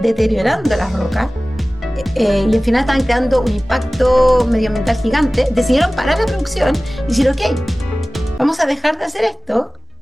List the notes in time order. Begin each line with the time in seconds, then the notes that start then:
Already playing: C#5
0.07 mid tom
0.18 kick, mid tom
0.30 mid tom
0.42 A4, floor tom
0.53 floor tom
0.65 D2 D3 A3 D4 E4 F#4 A4, kick, snare, crash
0.89 D2
1.00 D4 E4 F#4 B4
1.12 kick, snare
1.35 D2 A4
1.59 kick, snare
1.82 A1 D4 E4 F#4 E5
2.06 A1, kick, snare
2.17 D4 E4 F#4
2.29 G1 A#3 D4 G4 D5
2.52 D5, kick, snare, closed hi-hat
2.64 closed hi-hat
2.76 G1
2.88 A#3 D4 E4 E5, closed hi-hat
3.00 kick, snare, closed hi-hat
3.11 closed hi-hat
3.23 G1 D5
3.35 closed hi-hat
3.46 kick, snare, closed hi-hat
3.58 closed hi-hat
3.69 D2 A#3 D4 G4 E5
3.82 closed hi-hat
3.93 C#2, kick, snare, closed hi-hat
4.05 A#3 D4 G4, closed hi-hat
4.16 F#1 F#3 D4 E4 F#4 A4 D5
4.29 closed hi-hat
4.40 D5, kick, snare, closed hi-hat
4.52 closed hi-hat
4.64 F#1
4.75 D4 E4 F#4 E5, closed hi-hat
4.87 kick, snare, closed hi-hat
4.98 closed hi-hat
5.11 F#1 D5
5.22 closed hi-hat
5.34 kick, snare, closed hi-hat
5.46 closed hi-hat
5.57 A1 D4 E4 F#4 E5
5.69 closed hi-hat
5.80 A1, kick, snare, closed hi-hat
5.92 D4 E4 F#4, closed hi-hat
6.04 A1 C#3 A3 C#4 G4 A4 C#5
6.16 closed hi-hat
6.27 C#5, kick, snare, closed hi-hat
6.39 closed hi-hat
6.51 A1
6.63 C#3 G4 A4 D5, closed hi-hat
6.74 kick, snare, closed hi-hat
6.86 closed hi-hat
6.98 A1 C#5
7.10 closed hi-hat
7.21 kick, snare, closed hi-hat
7.33 closed hi-hat
7.45 E2 C#4 G4 A4 B4
7.57 closed hi-hat
7.68 E2, kick, snare, closed hi-hat
7.80 C#4 G4 B4, closed hi-hat
7.92 A4
8.03 closed hi-hat
8.14 D2 D3 A3 D4 E4 F#4 A4 D5, kick, snare, closed hi-hat
8.27 closed hi-hat